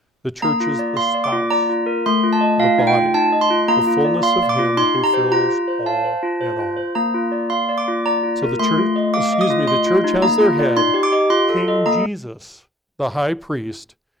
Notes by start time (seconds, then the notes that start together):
0.42 A#3 A#5
0.60 F4
0.79 D5
0.97 F5 C6
1.14 D5
1.24 D6
1.32 F4
1.51 D5 A#5
1.69 F4
1.86 A#4
2.06 A3 C6
2.23 F4
2.33 A5
2.41 D#5
2.60 F4 F5
2.78 D#4
2.87 G5
2.95 F4
3.14 D#4 A5
3.32 D#5
3.41 C6
3.51 F4
3.68 A#3 A#5
3.87 F4
4.05 D5
4.23 F5 C6
4.43 D5
4.49 D6
4.59 F4
4.77 D#4 C6
4.95 G4
5.04 A#5
5.13 G4 C5
5.32 F4 A#5
5.49 F4
5.68 C5
5.86 F5 A5
6.04 C5
6.23 F4
6.41 C5
6.59 F4
6.77 C5
6.95 A#3 A#5
7.14 F4
7.32 D5
7.50 F5 C6
7.69 D5
7.78 D6
7.88 F4
8.06 D5 A#5
8.23 F4
8.43 A#4
8.59 A3 C6
8.78 F4
8.96 D#5
9.14 F5 D6
9.33 D#5
9.41 D#6
9.50 F4
9.67 D#5 C6
9.86 F4
10.04 D#4
10.22 A#3 A#5
10.40 F4
10.59 F4 D5
10.77 D#4 C6
10.94 G4
11.03 D6
11.12 G4 D#5
11.30 F4 C6
11.49 A4
11.68 A4 D#5
11.86 A#3 A#5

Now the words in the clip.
The church is the spouse, the body, the fullness of Him who fills all in all. So the church, excuse me, the church has their head, King Jesus, the high priest,